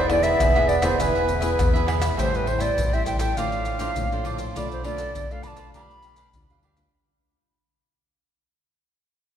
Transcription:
Already playing: fingered electric bass E1, nylon-string guitar E3, trombone B3
0.10 nylon-string guitar B3 E4 G#4, flute D5, muted cavaquinho stroke, pandeiro, tamborim
0.23 cavaquinho G#4 B4 E5, flute E5, pandeiro, maracas
0.40 fingered electric bass E1, nylon-string guitar B2, cavaquinho E4 G#4 B4 E5, pandeiro, tamborim, maracas, surdo
0.55 nylon-string guitar B3 E4 G#4, cavaquinho G#4 B4 E5, pandeiro, tamborim, maracas
0.68 flute D5, muted cavaquinho stroke, pandeiro
0.82 fingered electric bass E1, nylon-string guitar B3 E4 G#4, cavaquinho G#4 B4 E5, flute C5, pandeiro, tamborim, maracas
0.99 fingered electric bass E1, nylon-string guitar E3 B3 E4 G#4, cavaquinho E4 G#4 B4 E5, flute B4, pandeiro, tamborim, maracas, surdo
1.15 fingered electric bass E1, cavaquinho G#4 B4 E5, pandeiro, maracas
1.29 pandeiro, maracas
1.41 nylon-string guitar B3 E4 G#4, cavaquinho G#4 B4 E5, pandeiro, maracas
1.59 fingered electric bass E2, nylon-string guitar B2, pandeiro, tamborim, maracas, surdo
1.74 nylon-string guitar B3 E4 G#4, cavaquinho G#4 B4 E5, pandeiro, maracas
1.86 cavaquinho E4 G#4 B4 E5, pandeiro, tamborim
2.00 cavaquinho G#4 B4 E5, pandeiro, tamborim, maracas
2.17 fingered electric bass A1, nylon-string guitar A2 G3 C4 E4, cavaquinho A4 C5 E5 G5, flute C5, pandeiro, maracas, surdo
2.34 flute B4, pandeiro, maracas
2.46 cavaquinho A4 C5 E5 G5, flute C5, pandeiro
2.58 nylon-string guitar G3 C4 E4, cavaquinho C5 E5 G5, flute D5, pandeiro, maracas
2.77 fingered electric bass A1, nylon-string guitar E3, pandeiro, maracas, surdo
2.93 nylon-string guitar G3 C4 E4, cavaquinho C5 E5 G5, flute E5, pandeiro, maracas
3.05 fingered electric bass A1, cavaquinho A4 C5 E5 G5, flute G5, pandeiro, maracas, surdo
3.19 cavaquinho A4 C5 E5 G5, flute G5, pandeiro, maracas
3.37 fingered electric bass A1, nylon-string guitar A2 F3 C4 D4, cavaquinho F4 A4 C5 D5, flute F5, pandeiro, maracas, surdo
3.52 pandeiro, maracas
3.65 cavaquinho F4 A4 C5 D5, pandeiro, maracas
3.79 nylon-string guitar F3 C4 D4, cavaquinho F4 A4 C5 D5, pandeiro, maracas
3.96 fingered electric bass A#1, nylon-string guitar A2, pandeiro, maracas, surdo
4.12 nylon-string guitar F3 C4 D4, cavaquinho A4 C5 D5, pandeiro, maracas
4.24 cavaquinho F4 A4 C5 D5, pandeiro
4.38 cavaquinho A4 C5 D5, pandeiro, maracas
4.55 fingered electric bass B1, nylon-string guitar B2 A3 D4 F4, cavaquinho F4 A4 B4 D5, flute D5, pandeiro, maracas, surdo
4.72 flute C5, pandeiro, maracas
4.84 nylon-string guitar A3 D4 F4, cavaquinho F4 A4 B4 D5, flute D5, pandeiro
4.97 cavaquinho A4 B4 D5, pandeiro, maracas
5.15 fingered electric bass B1, nylon-string guitar B2, pandeiro, maracas, surdo
5.30 nylon-string guitar A3 D4 F4, cavaquinho A4 B4 D5, flute F5, pandeiro, maracas
5.43 fingered electric bass B1, cavaquinho F4 A4 B4 D5, flute B5, pandeiro, maracas, surdo
5.48 flute A5
5.57 cavaquinho F4 A4 B4 D5, pandeiro, maracas
5.74 fingered electric bass B1, nylon-string guitar B2 G3 D4 F4, cavaquinho D4 G4 B4 F5, flute B5, pandeiro, maracas, surdo
5.91 pandeiro, maracas
6.02 cavaquinho D4 G4 B4 F5, pandeiro, maracas
6.16 cavaquinho D4 G4 B4 F5, pandeiro, maracas
6.33 fingered electric bass D2, nylon-string guitar B2 G3 D4 F4, pandeiro, maracas, surdo
6.50 nylon-string guitar G3 D4 F4, cavaquinho G4 B4 F5, pandeiro, maracas
6.63 cavaquinho D4 G4 B4 F5, pandeiro
6.77 nylon-string guitar G3 D4 F4, cavaquinho G4 B4 F5, pandeiro, maracas

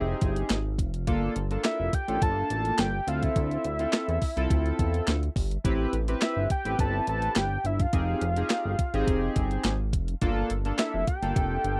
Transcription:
Already playing: analog synth bass F1, analog polysynth C4 D#4 G4 G#4
0.00 analog synth lead E5
0.21 analog synth bass G1, kick, closed hi-hat
0.36 closed hi-hat
0.50 analog synth bass G#1, snare, clap, closed hi-hat
0.79 analog synth bass F1, kick, closed hi-hat
0.94 closed hi-hat
1.07 analog synth bass G1, analog polysynth A#3 D4 F4 A4, kick, closed hi-hat
1.36 analog synth bass G1, closed hi-hat
1.51 analog polysynth A#3 D4 F4 A4, closed hi-hat
1.64 analog synth lead E5, snare, clap, closed hi-hat
1.80 analog synth bass F1
1.93 analog synth lead G5, kick, closed hi-hat
2.08 analog synth bass A1, analog polysynth A3 D4 F4 A4, closed hi-hat
2.14 analog polysynth A#3
2.22 analog synth bass G1, analog synth lead A5, kick, closed hi-hat
2.50 analog synth bass A1, analog synth lead A5, closed hi-hat
2.65 closed hi-hat
2.78 analog synth bass G1, analog synth lead G5, snare, clap, closed hi-hat
3.07 analog synth bass D2, analog polysynth C4 E4 F4 A4, analog synth lead F5, closed hi-hat
3.23 analog synth lead E5, kick, closed hi-hat
3.36 analog synth bass D2, kick, closed hi-hat
3.51 closed hi-hat
3.64 analog synth bass D2, closed hi-hat
3.79 analog polysynth C4 E4 F4 A4, closed hi-hat
3.93 snare, clap, closed hi-hat
4.08 analog synth bass E2, closed hi-hat
4.22 kick, open hi-hat
4.36 analog synth bass C2, analog polysynth C4 E4 F4 A4, closed hi-hat
4.50 analog synth bass D2, kick, closed hi-hat
4.66 closed hi-hat
4.79 analog synth bass E2, kick, closed hi-hat
4.94 closed hi-hat
5.07 analog synth bass D2, snare, clap, closed hi-hat
5.23 closed hi-hat
5.36 analog synth bass G1, kick, open hi-hat
5.51 closed hi-hat
5.64 analog synth bass A1, analog polysynth C4 E4 G4 B4, kick, closed hi-hat
5.93 analog synth bass A1, closed hi-hat
6.08 analog polysynth C4 E4 G4 B4, closed hi-hat
6.21 analog synth lead E5, snare, clap, closed hi-hat
6.37 analog synth bass G1
6.50 analog synth lead G5, kick, closed hi-hat
6.65 analog synth bass A1, analog polysynth C4 E4 G4 B4, closed hi-hat
6.79 analog synth bass G1, analog synth lead A5, kick, closed hi-hat
7.07 analog synth bass A1, analog synth lead A5, closed hi-hat
7.22 closed hi-hat
7.35 analog synth bass G1, analog synth lead G5, snare, clap, closed hi-hat
7.64 analog synth bass G1, analog synth lead E5, closed hi-hat
7.79 analog synth lead F5, kick, closed hi-hat
7.93 analog synth bass F1, analog polysynth C4 D#4 G4 G#4, kick, closed hi-hat
8.21 analog synth bass F1, closed hi-hat
8.36 analog polysynth C4 D#4 G4 G#4, closed hi-hat
8.50 snare, clap, closed hi-hat
8.65 analog synth bass G1
8.79 kick, closed hi-hat
8.94 analog synth bass G#1, analog polysynth C4 D#4 G4 G#4, closed hi-hat
9.07 analog synth bass F1, kick, closed hi-hat
9.36 analog synth bass G1, kick, closed hi-hat
9.51 closed hi-hat
9.64 analog synth bass G#1, snare, clap, closed hi-hat
9.93 analog synth bass F1, kick, closed hi-hat
10.08 closed hi-hat
10.21 analog synth bass G1, analog polysynth A#3 D4 F4 A4, kick, closed hi-hat
10.50 analog synth bass G1, closed hi-hat
10.65 analog polysynth A#3 D4 F4 A4, closed hi-hat
10.78 analog synth lead E5, snare, clap, closed hi-hat
10.94 analog synth bass F1
11.07 analog synth lead G5, kick, closed hi-hat
11.22 analog synth bass G1, analog polysynth A#3 D4 F4 A4, closed hi-hat
11.36 analog synth bass F1, kick, closed hi-hat
11.64 analog synth bass G1, closed hi-hat

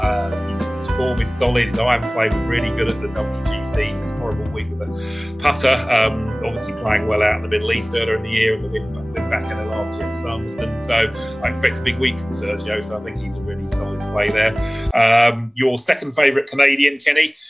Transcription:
Already playing: analog synth pad G4
0.02 fingered electric bass E2, analog synth pad E3 G3 B3, grand piano E3 G3 B3 B4, kick, closed hi-hat
0.32 grand piano D4 D5, closed hi-hat
0.60 grand piano C4 C5, snare, clap, closed hi-hat
0.88 fingered electric bass E2, grand piano B3 B4, kick, snare, closed hi-hat
1.18 kick, closed hi-hat
1.46 fingered electric bass B1, kick, closed hi-hat
1.74 snare, clap, closed hi-hat
2.02 grand piano E4 E5, closed hi-hat
2.31 fingered electric bass C2, grand piano E3 G3 C4 E4 E5, analog synth pad G3 C4, kick, closed hi-hat
2.58 grand piano D4 D5, closed hi-hat
2.89 snare, clap, closed hi-hat
3.16 fingered electric bass C2, grand piano C4 C5, snare, closed hi-hat
3.45 grand piano E4 E5, kick, closed hi-hat
3.73 fingered electric bass G1, grand piano D4 D5, kick, closed hi-hat
4.02 grand piano C4 C5, high tom
4.17 mid tom
4.31 fingered electric bass D2, mid tom
4.46 floor tom
4.59 fingered electric bass E2, analog synth pad E3 G3 B3 G4
4.87 grand piano E3 G3 B3
5.44 fingered electric bass E2, grand piano D4 D5
5.71 grand piano D4 D5
5.99 grand piano C4 C5
6.03 fingered electric bass D2
6.28 grand piano B3 B4
6.56 grand piano D4 D5
6.86 fingered electric bass E2, grand piano E4 E5
7.31 fingered electric bass E2
7.75 grand piano E3 G3 B3
8.60 fingered electric bass B1
8.88 fingered electric bass D2
9.16 fingered electric bass E2, analog synth pad E3 C4, grand piano E3 G3 C4 E4 E5
9.44 grand piano G4 G5
9.72 grand piano E4 E5
10.00 fingered electric bass E2, grand piano E4 E5
10.58 fingered electric bass D2, grand piano D4 D5
11.15 grand piano C4 C5
11.43 fingered electric bass E2, grand piano C4 C5, analog synth pad D4
11.71 grand piano B3 B4
11.87 fingered electric bass E2
12.30 grand piano E3 G3 C4
13.15 fingered electric bass B1
13.43 fingered electric bass F1
13.72 fingered electric bass G1, grand piano D3 G3 B3 D4 D5, analog synth pad D3 B3, kick, closed hi-hat
14.00 grand piano G4 G5, closed hi-hat
14.28 grand piano E4 E5, snare, clap, closed hi-hat
14.56 fingered electric bass G1, grand piano E4 E5, kick, snare, closed hi-hat
14.85 kick, closed hi-hat

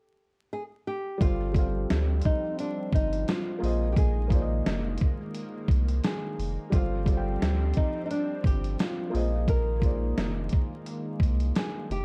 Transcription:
0.53 nylon-string guitar G#4
0.87 nylon-string guitar G4
1.18 sub bass G1, analog synth pad F3 G3 C4, felt piano G3 G4 A4, nylon-string guitar F4, kick, closed hi-hat
1.23 felt piano C5 F5
1.52 felt piano G3 G4 A4, kick, closed hi-hat
1.57 felt piano C5 F5
1.90 sub bass D2, snare, closed hi-hat
2.22 nylon-string guitar D#4, kick, closed hi-hat
2.59 nylon-string guitar D4, closed hi-hat
2.92 sub bass G1, nylon-string guitar D#4, kick, closed hi-hat
3.13 closed hi-hat
3.28 nylon-string guitar F4, snare, closed hi-hat
3.59 sub bass A#1, analog synth pad D#3 G#3 A#3, felt piano A#3 F4 G#4
3.64 felt piano C5 D#5, open hi-hat
3.92 nylon-string guitar G4
3.97 nylon-string guitar G#4, kick, closed hi-hat
4.28 felt piano A#3 F4 G#4, kick, closed hi-hat
4.33 felt piano C5 D5
4.41 felt piano D#5
4.66 sub bass F1, snare, closed hi-hat
4.98 kick, closed hi-hat
5.35 closed hi-hat
5.68 sub bass C2, kick, closed hi-hat
5.88 closed hi-hat
6.04 nylon-string guitar G#4, snare, closed hi-hat
6.38 sub bass F1, open hi-hat
6.70 sub bass G1, analog synth pad F3 G3 C4, felt piano G3 G4 A4, nylon-string guitar F4, kick, closed hi-hat
6.75 felt piano C5 F5
7.04 felt piano G3 G4 A4, kick, closed hi-hat
7.09 felt piano C5 F5
7.17 felt piano G5
7.42 sub bass D2, snare, closed hi-hat
7.74 nylon-string guitar D#4, kick, closed hi-hat
8.06 nylon-string guitar D#4
8.11 nylon-string guitar D4, closed hi-hat
8.44 sub bass G1, nylon-string guitar G4, kick, closed hi-hat
8.64 closed hi-hat
8.79 nylon-string guitar F4, snare, closed hi-hat
9.10 sub bass A#1, analog synth pad D#3 G#3 A#3, felt piano A#3 F4 G#4
9.15 felt piano C5 D#5, open hi-hat
9.48 nylon-string guitar A#4, kick, closed hi-hat
9.80 felt piano A#3 F4 G#4, kick, closed hi-hat
9.84 felt piano C5 D5
10.17 sub bass F1, snare, closed hi-hat
10.49 kick, closed hi-hat
10.86 closed hi-hat
11.20 sub bass C2, kick, closed hi-hat
11.40 closed hi-hat
11.55 nylon-string guitar G#4, snare, closed hi-hat
11.90 sub bass F1, nylon-string guitar G4, closed hi-hat

